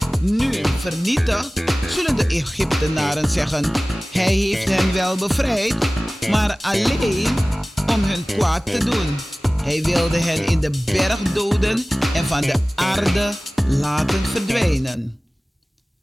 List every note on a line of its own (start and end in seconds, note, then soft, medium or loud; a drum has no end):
0.01 0.11 E1 medium
0.01 closed hi-hat medium
0.01 shaker medium
0.13 kick loud
0.13 closed hi-hat soft
0.13 shaker medium
0.27 shaker soft
0.39 0.50 E1 medium
0.39 open hi-hat medium
0.53 0.62 G2 medium
0.53 closed hi-hat medium
0.53 shaker medium
0.65 0.76 E1 medium
0.65 kick loud
0.65 snare loud
0.65 closed hi-hat soft
0.65 shaker medium
0.79 shaker soft
0.91 open hi-hat medium
1.05 closed hi-hat medium
1.05 shaker medium
1.17 1.28 E2 medium
1.17 kick loud
1.17 closed hi-hat soft
1.17 shaker medium
1.31 1.40 E2 medium
1.31 shaker soft
1.43 open hi-hat medium
1.56 1.66 E2 medium
1.56 closed hi-hat medium
1.56 shaker medium
1.68 kick loud
1.68 snare loud
1.68 closed hi-hat medium
1.68 shaker medium
1.82 1.92 E2 medium
1.82 shaker soft
1.94 muted slap bass stroke soft
1.94 snare soft
1.94 open hi-hat medium
2.08 2.18 E1 medium
2.08 closed hi-hat medium
2.08 shaker medium
2.20 2.31 E2 medium
2.20 kick loud
2.20 closed hi-hat soft
2.20 shaker medium
2.34 shaker soft
2.46 open hi-hat medium
2.60 2.69 E1 medium
2.60 closed hi-hat medium
2.60 shaker medium
2.71 kick loud
2.71 snare loud
2.71 closed hi-hat soft
2.71 shaker medium
2.86 shaker soft
2.98 3.09 G2 medium
2.98 open hi-hat medium
3.12 closed hi-hat medium
3.12 shaker medium
3.24 3.34 A1 medium
3.24 kick loud
3.24 closed hi-hat soft
3.24 shaker medium
3.38 3.47 A1 medium
3.38 shaker soft
3.50 open hi-hat medium
3.63 3.73 A1 medium
3.63 closed hi-hat medium
3.63 shaker medium
3.75 kick loud
3.75 snare loud
3.75 closed hi-hat medium
3.75 shaker medium
3.89 3.99 A1 medium
3.89 shaker soft
4.01 open hi-hat medium
4.15 4.25 A2 medium
4.15 closed hi-hat medium
4.15 shaker medium
4.27 kick loud
4.27 closed hi-hat medium
4.27 shaker medium
4.41 shaker soft
4.53 4.64 A2 medium
4.53 open hi-hat medium
4.67 4.76 C2 medium
4.67 closed hi-hat medium
4.67 shaker medium
4.78 4.90 A2 medium
4.78 kick medium
4.78 snare loud
4.78 closed hi-hat soft
4.78 shaker medium
4.93 shaker soft
5.05 open hi-hat medium
5.19 closed hi-hat medium
5.19 shaker medium
5.31 5.41 A1 loud
5.31 kick loud
5.31 closed hi-hat medium
5.31 shaker medium
5.44 5.54 A1 medium
5.44 shaker soft
5.57 open hi-hat loud
5.70 5.80 A1 medium
5.70 closed hi-hat medium
5.70 shaker medium
5.82 kick loud
5.82 snare loud
5.82 closed hi-hat medium
5.82 shaker medium
5.96 6.06 A1 medium
5.96 shaker soft
6.08 muted slap bass stroke soft
6.08 snare soft
6.08 open hi-hat medium
6.22 6.31 A2 medium
6.22 closed hi-hat medium
6.22 shaker medium
6.34 6.45 A1 medium
6.34 kick loud
6.34 closed hi-hat medium
6.34 shaker medium
6.48 shaker soft
6.60 open hi-hat medium
6.74 6.83 A2 medium
6.74 closed hi-hat medium
6.74 shaker medium
6.85 7.13 G1 medium
6.85 kick loud
6.85 snare loud
6.85 closed hi-hat soft
6.85 high tom medium
6.85 shaker medium
7.00 high tom medium
7.00 shaker soft
7.12 7.22 E2 medium
7.12 open hi-hat medium
7.26 7.35 G1 medium
7.26 snare medium
7.26 closed hi-hat medium
7.26 shaker medium
7.37 7.48 G1 medium
7.37 kick loud
7.37 closed hi-hat soft
7.37 shaker medium
7.51 7.61 G1 medium
7.51 shaker soft
7.63 open hi-hat loud
7.77 7.87 G1 medium
7.77 closed hi-hat medium
7.77 shaker medium
7.89 kick loud
7.89 snare loud
7.89 closed hi-hat medium
7.89 shaker medium
8.03 8.12 G1 medium
8.03 shaker soft
8.15 open hi-hat medium
8.29 8.38 G2 medium
8.29 closed hi-hat medium
8.29 shaker medium
8.41 kick loud
8.41 closed hi-hat medium
8.41 shaker medium
8.55 shaker soft
8.67 8.78 G2 medium
8.67 open hi-hat loud
8.81 8.90 B1 medium
8.81 closed hi-hat medium
8.81 shaker medium
8.92 9.03 G2 medium
8.92 kick loud
8.92 snare loud
8.92 closed hi-hat soft
8.92 shaker medium
9.07 shaker soft
9.19 open hi-hat medium
9.33 closed hi-hat medium
9.33 shaker medium
9.44 9.55 G1 medium
9.44 kick loud
9.44 closed hi-hat soft
9.44 shaker medium
9.58 9.68 G1 medium
9.58 shaker soft
9.70 open hi-hat loud
9.84 9.94 G1 medium
9.84 closed hi-hat medium
9.84 shaker medium
9.96 kick loud
9.96 snare loud
9.96 closed hi-hat medium
9.96 shaker medium
10.10 10.19 G1 medium
10.10 shaker soft
10.22 snare soft
10.22 open hi-hat medium
10.36 10.45 G2 medium
10.36 closed hi-hat medium
10.36 shaker medium
10.48 10.59 G1 medium
10.48 kick loud
10.48 closed hi-hat medium
10.48 shaker medium
10.62 shaker soft
10.74 open hi-hat loud
10.88 10.97 G2 medium
10.88 closed hi-hat medium
10.88 shaker medium
10.99 kick loud
10.99 snare loud
10.99 closed hi-hat medium
10.99 shaker soft
11.14 shaker soft
11.26 11.36 C2 loud
11.26 open hi-hat medium
11.40 closed hi-hat medium
11.40 shaker medium
11.51 11.62 C2 loud
11.51 kick loud
11.51 closed hi-hat soft
11.51 shaker soft
11.65 11.75 C2 medium
11.65 shaker soft
11.77 open hi-hat loud
11.91 12.00 C2 medium
11.91 closed hi-hat medium
11.91 shaker medium
12.02 kick loud
12.02 snare loud
12.02 closed hi-hat medium
12.02 shaker medium
12.17 12.26 C2 medium
12.17 shaker soft
12.29 open hi-hat medium
12.43 12.52 C3 medium
12.43 closed hi-hat medium
12.43 shaker medium
12.55 kick loud
12.55 closed hi-hat medium
12.55 shaker medium
12.69 shaker soft
12.81 12.91 C3 medium
12.81 open hi-hat loud
12.94 13.04 E2 medium
12.94 closed hi-hat medium
12.94 shaker medium
13.06 13.17 C3 medium
13.06 kick loud
13.06 snare loud
13.06 closed hi-hat soft
13.06 shaker medium
13.20 shaker soft
13.32 open hi-hat loud
13.46 closed hi-hat medium
13.46 shaker medium
13.58 13.69 C2 loud
13.58 kick loud
13.58 closed hi-hat soft
13.58 shaker medium
13.72 13.81 C2 medium
13.72 shaker soft
13.84 open hi-hat loud
13.98 14.07 C2 medium
13.98 closed hi-hat medium
13.98 shaker medium
14.09 kick loud
14.09 snare loud
14.09 closed hi-hat soft
14.09 shaker medium
14.24 14.33 C2 medium
14.24 shaker soft
14.35 muted slap bass stroke soft
14.35 snare soft
14.35 open hi-hat medium
14.49 14.59 C3 medium
14.49 closed hi-hat medium
14.49 shaker medium
14.62 14.72 C2 medium
14.62 kick loud
14.62 closed hi-hat soft
14.62 shaker medium
14.76 shaker soft
14.87 open hi-hat loud